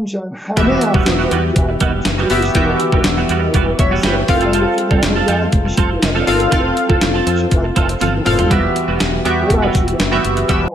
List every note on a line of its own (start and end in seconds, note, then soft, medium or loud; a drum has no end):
0.57 0.75 E1 medium
0.57 1.27 E3 medium
0.57 0.80 G3 medium
0.57 1.21 B3 medium
0.57 0.80 B3 medium
0.57 1.21 F#4 medium
0.57 0.80 F#4 medium
0.57 1.21 G4 medium
0.57 1.21 E5 medium
0.57 kick loud
0.57 closed hi-hat medium
0.81 muted clean electric guitar stroke soft
0.81 closed hi-hat medium
0.94 1.03 E1 medium
0.94 1.06 G3 soft
0.94 1.06 B3 medium
0.94 1.07 F#4 medium
0.94 kick loud
1.06 1.24 E1 medium
1.06 muted clean electric guitar stroke soft
1.06 snare loud
1.06 closed hi-hat medium
1.19 1.30 G3 soft
1.19 1.31 B3 medium
1.19 1.32 F#4 medium
1.31 1.49 E2 medium
1.31 1.48 G3 medium
1.31 1.44 B3 medium
1.31 1.43 F#4 medium
1.31 closed hi-hat medium
1.44 muted clean electric guitar stroke soft
1.56 1.74 E1 loud
1.56 kick medium
1.56 closed hi-hat medium
1.69 muted clean electric guitar stroke soft
1.80 1.99 E1 medium
1.80 1.98 G3 medium
1.80 1.93 B3 loud
1.80 1.92 F#4 loud
1.80 kick medium
1.80 closed hi-hat medium
1.93 muted clean electric guitar stroke medium
2.05 2.23 F#1 medium
2.05 muted clean electric guitar stroke soft
2.05 snare medium
2.05 closed hi-hat medium
2.18 2.29 G3 medium
2.18 2.30 B3 medium
2.18 2.31 F#4 medium
2.30 2.48 F#1 medium
2.30 2.46 B3 medium
2.30 2.47 F#4 medium
2.30 2.47 G4 medium
2.30 2.47 E5 medium
2.30 muted clean electric guitar stroke soft
2.30 open hi-hat medium
2.42 muted clean electric guitar stroke soft
2.42 closed hi-hat soft
2.55 2.73 E1 medium
2.55 3.26 E3 medium
2.55 2.78 G3 medium
2.55 3.19 B3 medium
2.55 2.79 B3 medium
2.55 3.19 F#4 medium
2.55 2.79 F#4 medium
2.55 3.19 G4 medium
2.55 3.20 E5 medium
2.55 kick loud
2.55 closed hi-hat medium
2.80 muted clean electric guitar stroke soft
2.80 closed hi-hat medium
2.92 3.01 E1 medium
2.92 3.04 G3 medium
2.92 3.04 B3 medium
2.92 3.05 F#4 medium
2.92 kick loud
3.04 3.23 E1 loud
3.04 muted clean electric guitar stroke soft
3.04 snare loud
3.04 closed hi-hat medium
3.17 3.28 G3 soft
3.17 3.29 B3 medium
3.17 3.30 F#4 medium
3.29 3.47 E2 loud
3.29 3.47 G3 medium
3.29 3.42 B3 medium
3.29 3.41 F#4 medium
3.29 closed hi-hat medium
3.42 muted clean electric guitar stroke soft
3.54 3.72 E1 medium
3.54 3.71 G3 medium
3.54 3.66 B3 medium
3.54 3.65 F#4 medium
3.54 kick medium
3.54 closed hi-hat medium
3.67 muted clean electric guitar stroke soft
3.79 3.97 E1 medium
3.79 4.03 C#5 soft
3.79 4.03 E5 medium
3.79 muted clean electric guitar stroke soft
3.79 kick medium
3.79 closed hi-hat medium
3.91 4.02 G3 medium
3.91 4.03 B3 medium
3.91 4.04 F#4 medium
4.03 4.22 F#1 loud
4.03 4.21 G3 medium
4.03 4.16 B3 medium
4.03 4.15 F#4 medium
4.03 4.52 E5 medium
4.03 4.51 G5 medium
4.03 snare medium
4.03 closed hi-hat medium
4.16 muted clean electric guitar stroke soft
4.28 4.64 F1 medium
4.28 5.08 C4 medium
4.28 5.08 F4 medium
4.28 5.08 A4 medium
4.28 5.09 F5 medium
4.28 muted clean electric guitar stroke soft
4.28 kick loud
4.28 open hi-hat medium
4.41 4.52 C4 medium
4.41 4.53 F4 medium
4.41 4.54 A4 medium
4.41 closed hi-hat medium
4.53 4.76 C4 medium
4.53 4.77 F4 medium
4.53 4.77 A4 medium
4.53 closed hi-hat medium
4.78 muted clean electric guitar stroke soft
4.78 closed hi-hat medium
4.91 5.00 F1 medium
4.91 5.02 C4 medium
4.91 5.03 F4 medium
4.91 5.03 A4 medium
4.91 kick medium
5.03 5.21 F1 loud
5.03 snare loud
5.03 closed hi-hat medium
5.16 5.27 C4 soft
5.16 5.27 F4 medium
5.16 5.28 A4 medium
5.28 5.46 F2 medium
5.28 5.45 C4 medium
5.28 5.40 F4 medium
5.28 5.39 A4 medium
5.28 closed hi-hat medium
5.40 muted clean electric guitar stroke soft
5.52 5.71 F1 loud
5.52 kick medium
5.52 closed hi-hat medium
5.65 muted clean electric guitar stroke soft
5.77 5.95 F1 medium
5.77 5.94 C4 medium
5.77 5.90 F4 medium
5.77 5.89 A4 medium
5.77 kick medium
5.77 closed hi-hat medium
5.90 muted clean electric guitar stroke soft
6.03 6.21 F1 medium
6.03 muted clean electric guitar stroke soft
6.03 snare medium
6.03 closed hi-hat medium
6.15 6.26 C4 medium
6.15 6.26 F4 medium
6.15 6.27 A4 medium
6.27 6.45 G1 medium
6.27 6.43 C4 medium
6.27 6.43 F4 medium
6.27 6.43 A4 medium
6.27 6.44 F5 medium
6.27 muted clean electric guitar stroke soft
6.27 open hi-hat medium
6.39 muted clean electric guitar stroke soft
6.39 closed hi-hat soft
6.51 6.70 F1 medium
6.51 6.75 C4 medium
6.51 7.16 C4 medium
6.51 6.75 F4 medium
6.51 7.17 F4 medium
6.51 6.75 A4 medium
6.51 7.17 A4 medium
6.51 7.17 F5 medium
6.51 kick loud
6.51 closed hi-hat medium
6.77 muted clean electric guitar stroke soft
6.77 closed hi-hat medium
6.89 6.98 F1 medium
6.89 7.01 C4 soft
6.89 7.01 F4 medium
6.89 7.02 A4 medium
6.89 kick loud
7.01 7.19 F1 loud
7.01 muted clean electric guitar stroke soft
7.01 snare loud
7.01 closed hi-hat medium
7.14 7.25 C4 soft
7.14 7.26 F4 medium
7.14 7.26 A4 medium
7.26 7.44 F2 loud
7.26 7.43 C4 medium
7.26 7.39 F4 medium
7.26 7.38 A4 medium
7.26 closed hi-hat medium
7.39 muted clean electric guitar stroke soft
7.51 7.69 F1 loud
7.51 muted clean electric guitar stroke soft
7.51 kick medium
7.51 closed hi-hat medium
7.64 muted clean electric guitar stroke soft
7.76 7.94 F1 medium
7.76 7.93 C4 medium
7.76 7.88 F4 medium
7.76 7.87 A4 medium
7.76 kick medium
7.76 closed hi-hat medium
7.89 muted clean electric guitar stroke soft
7.89 closed hi-hat medium
8.01 8.19 G1 medium
8.01 8.18 C4 medium
8.01 8.13 F4 medium
8.01 8.12 A4 medium
8.01 closed hi-hat medium
8.01 high tom medium
8.13 muted clean electric guitar stroke soft
8.25 8.44 F1 medium
8.25 8.41 C4 medium
8.25 8.42 F4 medium
8.25 8.42 A4 medium
8.25 8.42 F5 medium
8.25 muted clean electric guitar stroke soft
8.25 mid tom medium
8.25 open hi-hat medium
8.38 8.50 C4 soft
8.38 8.51 F4 soft
8.38 8.51 A4 medium
8.38 closed hi-hat medium
8.38 floor tom medium
8.50 8.69 E1 medium
8.50 9.21 E3 medium
8.50 8.67 G3 medium
8.50 8.98 B3 medium
8.50 8.63 B3 medium
8.50 8.99 F#4 medium
8.50 8.62 F#4 medium
8.50 8.99 G4 medium
8.50 8.99 E5 medium
8.50 kick loud
8.50 closed hi-hat medium
8.63 muted clean electric guitar stroke soft
8.76 muted clean electric guitar stroke soft
8.76 closed hi-hat medium
8.88 8.97 E1 medium
8.88 8.99 G3 soft
8.88 9.00 B3 medium
8.88 9.01 F#4 medium
9.00 9.18 E1 medium
9.00 muted clean electric guitar stroke soft
9.00 snare medium
9.00 closed hi-hat medium
9.13 muted clean electric guitar stroke soft
9.25 9.43 E2 medium
9.25 9.42 G3 medium
9.25 9.81 B3 medium
9.25 9.38 B3 medium
9.25 9.81 F#4 medium
9.25 9.37 F#4 medium
9.25 9.81 G4 medium
9.25 9.81 E5 medium
9.25 closed hi-hat medium
9.38 muted clean electric guitar stroke soft
9.50 9.68 E1 medium
9.50 muted clean electric guitar stroke soft
9.50 kick medium
9.50 closed hi-hat medium
9.62 9.74 G3 medium
9.62 9.74 B3 medium
9.62 9.75 F#4 medium
9.75 9.93 E1 medium
9.75 muted clean electric guitar stroke soft
9.75 kick medium
9.75 closed hi-hat medium
9.87 muted clean electric guitar stroke soft
9.87 closed hi-hat medium
10.00 10.17 F#1 medium
10.00 muted clean electric guitar stroke soft
10.00 snare medium
10.00 closed hi-hat medium
10.11 10.23 G3 medium
10.11 10.35 B3 medium
10.11 10.24 B3 medium
10.11 10.36 F#4 medium
10.11 10.24 F#4 medium
10.11 10.36 G4 medium
10.11 10.36 E5 medium
10.24 10.42 F#1 medium
10.24 muted clean electric guitar stroke soft
10.24 closed hi-hat medium
10.36 muted clean electric guitar stroke soft
10.36 closed hi-hat soft
10.49 10.67 E1 medium
10.49 10.68 E3 medium
10.49 10.66 G3 medium
10.49 10.68 B3 medium
10.49 10.61 B3 medium
10.49 10.68 F#4 medium
10.49 10.60 F#4 medium
10.49 10.68 G4 medium
10.49 10.68 E5 medium
10.49 kick loud
10.49 closed hi-hat medium
10.61 muted clean electric guitar stroke soft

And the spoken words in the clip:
میشن. همه افراد وارد جهنم میشن. چرا اشتباه می‌کنید در قرآن سراحتا گفته که همه رد میشید بالاخره. حالا اینکه چقدر مکس بکنیم ببخشید من نمی‌خوام